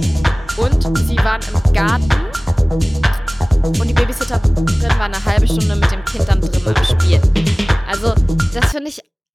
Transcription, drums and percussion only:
0.02 open hi-hat loud
0.02 shaker medium
0.15 shaker soft
0.25 kick loud
0.25 clap loud
0.25 shaker medium
0.49 open hi-hat loud
0.49 high woodblock medium
0.49 shaker medium
0.61 shaker soft
0.72 kick loud
0.72 shaker medium
0.84 shaker soft
0.95 open hi-hat loud
0.95 high woodblock medium
0.95 shaker medium
1.08 shaker soft
1.18 kick loud
1.18 clap loud
1.18 shaker soft
1.31 high woodblock medium
1.42 open hi-hat loud
1.42 shaker medium
1.55 shaker soft
1.65 kick loud
1.65 shaker medium
1.77 shaker soft
1.88 open hi-hat loud
1.88 shaker medium
2.01 shaker soft
2.11 kick loud
2.11 clap loud
2.11 shaker medium
2.34 open hi-hat loud
2.34 high woodblock medium
2.34 shaker loud
2.47 shaker soft
2.58 kick loud
2.58 shaker medium
2.71 shaker soft
2.81 kick medium
2.81 open hi-hat loud
2.81 shaker medium
2.94 shaker soft
3.04 kick loud
3.04 clap loud
3.04 shaker soft
3.28 open hi-hat loud
3.28 high woodblock medium
3.28 shaker medium
3.41 shaker soft
3.51 kick loud
3.51 shaker medium
3.65 shaker soft
3.74 open hi-hat loud
3.74 shaker medium
3.88 shaker soft
3.97 kick loud
3.97 clap loud
3.97 shaker medium
4.21 open hi-hat loud
4.21 high woodblock medium
4.21 shaker medium
4.34 shaker soft
4.44 kick loud
4.44 shaker medium
4.56 shaker soft
4.67 open hi-hat loud
4.67 high woodblock medium
4.67 shaker medium
4.80 shaker soft
4.90 kick loud
4.90 clap loud
4.90 shaker medium
5.03 high woodblock medium
5.14 open hi-hat loud
5.14 shaker loud
5.27 shaker soft
5.37 kick loud
5.37 shaker soft
5.50 shaker soft
5.60 open hi-hat loud
5.60 shaker loud
5.74 shaker soft
5.84 kick loud
5.84 clap loud
5.84 shaker medium
6.07 open hi-hat loud
6.07 high woodblock medium
6.07 shaker loud
6.20 shaker soft
6.30 kick loud
6.30 shaker medium
6.43 shaker soft
6.53 kick medium
6.53 open hi-hat loud
6.53 shaker medium
6.66 shaker soft
6.77 kick loud
6.77 clap loud
6.77 shaker medium
6.89 shaker soft
7.00 open hi-hat loud
7.00 high woodblock medium
7.00 shaker medium
7.12 shaker soft
7.23 kick loud
7.23 shaker soft
7.36 snare medium
7.36 shaker soft
7.46 snare medium
7.46 open hi-hat loud
7.46 shaker medium
7.59 snare medium
7.59 shaker soft
7.70 kick loud
7.70 clap loud
7.70 shaker medium
7.93 open hi-hat loud
7.93 high woodblock medium
7.93 shaker medium
8.05 shaker soft
8.16 kick loud
8.16 shaker soft
8.29 shaker soft
8.39 open hi-hat loud
8.39 high woodblock medium
8.39 shaker medium
8.52 shaker soft
8.63 kick loud
8.63 clap loud
8.63 shaker soft

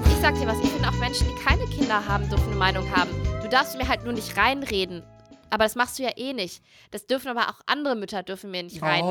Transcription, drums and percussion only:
0.05 kick loud
0.05 closed hi-hat loud
0.05 tambourine medium
0.21 closed hi-hat soft
0.35 closed hi-hat medium
0.35 tambourine medium
0.49 closed hi-hat medium
0.63 snare loud
0.63 tambourine medium
0.78 closed hi-hat medium
0.92 closed hi-hat medium
0.92 tambourine soft
1.08 closed hi-hat soft
1.21 kick medium
1.21 closed hi-hat medium
1.21 tambourine soft
1.37 closed hi-hat soft
1.37 tambourine soft
1.50 kick medium
1.50 closed hi-hat medium
1.50 tambourine soft
1.66 closed hi-hat medium
1.66 tambourine soft
1.80 snare loud
1.80 tambourine medium
1.94 closed hi-hat soft
2.09 closed hi-hat medium
2.09 tambourine soft
2.23 closed hi-hat soft
2.23 tambourine soft
2.37 kick loud
2.37 closed hi-hat medium
2.52 closed hi-hat medium
2.67 closed hi-hat medium
2.81 closed hi-hat medium
2.97 snare loud
3.12 closed hi-hat medium
3.25 kick medium
3.25 closed hi-hat medium
3.41 closed hi-hat soft
3.55 closed hi-hat medium
3.72 closed hi-hat medium
3.83 kick medium
3.83 closed hi-hat medium
4.00 closed hi-hat medium
4.15 snare loud
4.29 closed hi-hat medium
4.42 kick medium
4.42 closed hi-hat medium
4.58 closed hi-hat soft
4.71 kick loud
4.71 closed hi-hat medium
4.87 closed hi-hat soft
5.01 closed hi-hat medium
5.16 closed hi-hat medium
5.31 snare loud
5.46 closed hi-hat soft
5.58 kick medium
5.58 closed hi-hat medium
5.76 closed hi-hat soft
5.87 kick medium
5.87 snare medium
6.06 snare medium
6.33 high tom medium
6.46 mid tom medium
6.61 mid tom medium
6.75 floor tom medium
6.91 floor tom medium

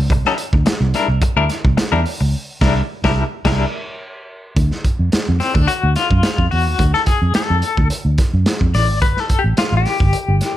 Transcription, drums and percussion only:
0.10 kick loud
0.10 closed hi-hat medium
0.25 snare soft
0.38 closed hi-hat medium
0.53 kick medium
0.66 snare loud
0.66 closed hi-hat medium
0.94 snare soft
0.94 closed hi-hat medium
1.22 kick loud
1.22 closed hi-hat medium
1.50 snare soft
1.50 closed hi-hat medium
1.65 kick loud
1.78 snare loud
1.78 closed hi-hat medium
2.06 open hi-hat medium
2.61 kick loud
2.61 snare medium
2.61 crash medium
3.04 kick loud
3.04 snare loud
3.45 kick loud
3.45 snare loud
3.45 crash medium
4.56 kick loud
4.56 closed hi-hat medium
4.71 snare soft
4.84 kick medium
4.84 closed hi-hat medium
5.12 snare loud
5.12 closed hi-hat medium
5.40 snare soft
5.40 open hi-hat medium
5.55 kick loud
5.68 closed hi-hat loud
5.96 snare soft
5.96 closed hi-hat medium
6.11 kick loud
6.23 snare loud
6.23 closed hi-hat medium
6.38 kick medium
6.51 open hi-hat medium
6.79 kick loud
6.79 closed hi-hat medium
6.94 snare soft
7.06 kick medium
7.06 closed hi-hat medium
7.34 snare loud
7.34 closed hi-hat medium
7.62 closed hi-hat medium
7.77 kick loud
7.90 closed hi-hat medium
8.18 kick loud
8.18 snare soft
8.18 closed hi-hat medium
8.46 snare loud
8.46 closed hi-hat medium
8.61 kick medium
8.74 snare soft
8.74 open hi-hat medium
9.02 kick loud
9.02 closed hi-hat medium
9.17 snare soft
9.29 kick medium
9.29 closed hi-hat medium
9.57 snare loud
9.57 closed hi-hat medium
9.85 snare soft
9.85 open hi-hat medium
10.00 kick loud
10.13 closed hi-hat loud
10.41 snare soft
10.41 closed hi-hat medium

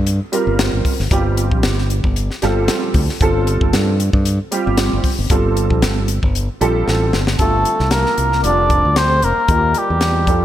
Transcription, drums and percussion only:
0.07 closed hi-hat medium
0.33 closed hi-hat medium
0.59 snare loud
0.59 closed hi-hat medium
0.85 kick medium
0.85 open hi-hat medium
1.00 snare soft
1.11 kick loud
1.11 closed hi-hat medium
1.37 closed hi-hat medium
1.52 kick medium
1.63 snare loud
1.63 closed hi-hat medium
1.78 snare soft
1.90 closed hi-hat medium
2.04 kick medium
2.16 closed hi-hat medium
2.31 snare soft
2.42 snare soft
2.42 closed hi-hat medium
2.68 snare loud
2.68 closed hi-hat medium
2.94 kick medium
2.94 open hi-hat medium
3.09 snare soft
3.21 kick loud
3.21 closed hi-hat medium
3.47 closed hi-hat medium
3.61 kick medium
3.73 snare medium
3.73 closed hi-hat medium
4.00 closed hi-hat medium
4.13 kick medium
4.25 closed hi-hat medium
4.52 closed hi-hat medium
4.77 snare loud
4.77 closed hi-hat medium
5.04 kick medium
5.04 open hi-hat medium
5.30 kick loud
5.30 closed hi-hat medium
5.57 closed hi-hat medium
5.70 kick medium
5.82 snare loud
5.82 closed hi-hat medium
6.08 closed hi-hat medium
6.23 kick medium
6.35 closed hi-hat medium
6.61 closed hi-hat medium
6.88 snare medium
7.13 snare medium
7.27 snare medium
7.39 kick medium
7.39 closed hi-hat medium
7.65 closed hi-hat medium
7.79 snare soft
7.91 snare medium
7.91 closed hi-hat medium
8.06 snare soft
8.18 closed hi-hat medium
8.32 snare soft
8.44 closed hi-hat medium
8.70 kick medium
8.70 closed hi-hat medium
8.96 snare loud
8.96 closed hi-hat medium
9.22 closed hi-hat medium
9.48 kick medium
9.48 closed hi-hat medium
9.74 closed hi-hat medium
10.01 snare medium
10.01 closed hi-hat medium
10.27 kick medium
10.27 closed hi-hat medium

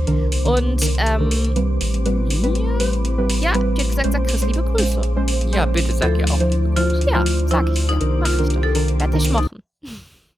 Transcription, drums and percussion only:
0.07 closed hi-hat medium
0.32 open hi-hat medium
0.45 closed hi-hat soft
0.57 closed hi-hat medium
0.82 open hi-hat loud
0.95 closed hi-hat soft
1.06 closed hi-hat medium
1.31 open hi-hat loud
1.44 closed hi-hat soft
1.56 closed hi-hat medium
1.81 open hi-hat loud
1.94 closed hi-hat soft
2.06 closed hi-hat medium
2.30 open hi-hat loud
2.44 closed hi-hat soft
2.55 closed hi-hat medium
2.80 open hi-hat loud
2.93 closed hi-hat soft
3.05 closed hi-hat medium
3.30 open hi-hat loud
3.43 closed hi-hat soft
3.54 closed hi-hat medium
3.79 open hi-hat loud
3.92 closed hi-hat soft
4.04 closed hi-hat medium
4.29 open hi-hat loud
4.42 closed hi-hat soft
4.54 closed hi-hat medium
4.78 open hi-hat loud
4.92 closed hi-hat soft
5.03 closed hi-hat medium
5.28 open hi-hat loud
5.41 closed hi-hat soft
5.53 closed hi-hat medium
5.77 open hi-hat loud
5.91 closed hi-hat soft
6.02 closed hi-hat medium
6.27 open hi-hat medium
6.40 closed hi-hat soft
6.52 closed hi-hat medium
6.77 open hi-hat medium
6.90 closed hi-hat soft
7.01 closed hi-hat medium
7.26 open hi-hat medium
7.39 closed hi-hat soft
7.51 closed hi-hat medium
7.76 open hi-hat loud
7.89 closed hi-hat soft
8.01 closed hi-hat medium
8.25 open hi-hat medium
8.39 closed hi-hat soft
8.50 closed hi-hat medium
8.75 open hi-hat medium
8.88 closed hi-hat soft
9.00 closed hi-hat medium
9.25 open hi-hat medium
9.38 closed hi-hat soft

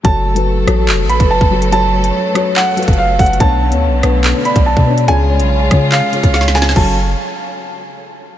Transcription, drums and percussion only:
0.05 kick loud
0.05 closed hi-hat medium
0.36 closed hi-hat medium
0.67 cross-stick loud
0.67 closed hi-hat medium
0.89 clap loud
0.89 closed hi-hat medium
1.10 closed hi-hat medium
1.20 kick loud
1.20 closed hi-hat medium
1.41 kick loud
1.62 closed hi-hat medium
1.72 closed hi-hat medium
2.04 closed hi-hat medium
2.35 cross-stick loud
2.35 closed hi-hat medium
2.56 clap loud
2.56 closed hi-hat medium
2.77 closed hi-hat medium
2.83 closed hi-hat medium
2.88 kick loud
2.88 closed hi-hat medium
2.93 closed hi-hat soft
3.19 kick medium
3.19 closed hi-hat medium
3.19 open hi-hat medium
3.26 closed hi-hat medium
3.33 closed hi-hat medium
3.40 kick loud
3.40 closed hi-hat medium
3.72 closed hi-hat medium
4.03 cross-stick loud
4.03 closed hi-hat medium
4.24 clap loud
4.24 closed hi-hat medium
4.45 closed hi-hat medium
4.56 kick loud
4.56 closed hi-hat medium
4.77 kick loud
4.98 closed hi-hat medium
5.08 closed hi-hat medium
5.40 closed hi-hat medium
5.71 kick loud
5.71 cross-stick loud
5.71 closed hi-hat medium
5.92 clap loud
5.92 closed hi-hat medium
6.13 closed hi-hat medium
6.23 kick loud
6.23 closed hi-hat medium
6.34 snare medium
6.41 snare medium
6.48 snare medium
6.55 snare medium
6.55 closed hi-hat medium
6.62 snare loud
6.69 snare loud
6.76 kick loud
6.76 crash medium

